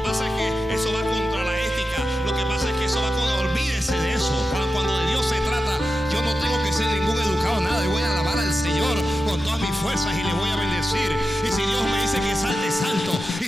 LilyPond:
<<
  \new Staff \with { instrumentName = "Flugelhorn" } { \time 6/8 \key c \major \tempo 4. = 63 g'8 a'8 a'8 a'8 c''4 | b'4 a'8 b'8 c''8 r8 | a'8 b'8 a'4 a'4 | c''4 b'8 a'4. |
b'4 r8 a'4 r8 | r2 a'4 | g'4. a'4 r8 | }
  \new Staff \with { instrumentName = "Grand piano" } { \time 6/8 \key c \major <a e'>8 e'8 a8 e'4. | c'8 g'8 c'8 g'4. | c'8 g'8 c'8 g'4. | d'8 d'8 d'8 d'4. |
d'8 d'8 d'8 d'4. | g8 d'8 g8 d'4. | g8 d'8 g8 d'4. | }
  \new Staff \with { instrumentName = "Fingered electric bass" } { \clef bass \time 6/8 \key c \major a,,4 a,,2 | c,4 c,2 | c,4 c,2 | d,4 d,2 |
d,4 d,2 | g,,4 g,,2 | g,,4 g,,8 r4. | }
  \new DrumStaff \with { instrumentName = "Drums" } \drummode { \time 6/8 r4. r4. | r4. r4. | r4. r4. | r4. r4. |
r4. r4. | r4. r4. | r4. sn8 sn16 sn16 sn16 sn16 | }
>>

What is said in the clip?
pasa es que eso va contra la ética. Lo que pasa es que eso va con olvídese de eso. Cuando, de Dios se trata, yo no tengo que ser ningún educado nada. Yo voy a alabar al Señor con todas mis fuerzas y le voy a bendecir. Y si Dios me dice que salte, salto. Y